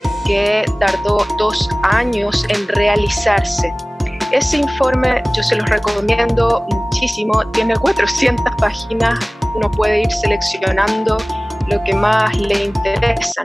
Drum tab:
CC |x-----------------------------------------------------------------------------------------------|------------------------------------------------------------------------------------------------|------------------------------------------------------------------------------------------------|------------------------------------------------------------------------------------------------|
HH |x-----------x-----------x-----------x-----------x-----------x-----------x-----------x-----------|x-----------o-----------x-----------x--x--x--x--x-----------x-----------x-----x-----x-----------|x-----------x-----------x-----------x-----------x-----------x-----------x-----------x-----------|x-----------o-----------x---x---x---x--x--x--x--------x-----x-----------x-----------x-----------|
CP |------------------------------------------------x-----------------------------------------------|------------------------------------------------x-----------------------------------------------|------------------------------------------------x-----------------------------------------------|------------------------------------------------x-----------------------------------------------|
SD |------------------------------------------------o-----------------o-----------------------------|------------------------------------------r-----o-----------------------------------------------|------------------------------------------------o-----------------o-----------------------------|------------------------------------------r-----o-----------------------------------r-----------|
BD |o-----------o-----------------------o-----------------------o-----------------------------o-----|o-----------o-----------------------o-----------------------o-----------o-----o-----------------|o-----------o-----------------------o-----------------------o-----------------------------o-----|o-----------o-----------------------o-----------------------o-----------o-----o-----------------|

CC |------------------------------------------------------------------------------------------------|------------------------------------------------------------------------------------------------|------------------------------------------------------------------------------------------------|------------------------------------------------------------------------------------------------|
HH |x-----------x-----------x-----------x-----------x-----------x-----------x-----------x-----------|x-----------o-----------x-----------x--x--x--x--x-----------x-----------x-----x-----x-----------|x-----------x-----------x-----------x-----------x-----------x-----------x-----------x-----------|x-----------o-----------x---x---x---x--x--x--x--x-----x-----x-----------x-----------x-----------|
CP |------------------------------------------------x-----------------------------------------------|------------------------------------------------x-----------------------------------------------|------------------------------------------------x-----------------------------------------------|------------------------------------------------x-----------------------------------------------|
SD |------------------------------------------------o-----------------o-----------------------------|------------------------------------------r-----o-----------------------------------------------|------------------------------------------------o-----------------o-----------------------------|------------------------------------------r-----o-----------------------------------r-----------|
BD |o-----------o-----------------------o-----------------------o-----------------------------o-----|o-----------o-----------------------o-----------------------o-----------o-----o-----------------|o-----------o-----------------------o-----------------------o-----------------------------o-----|o-----------o-----------------------o-----------------------o-----------o-----o-----------------|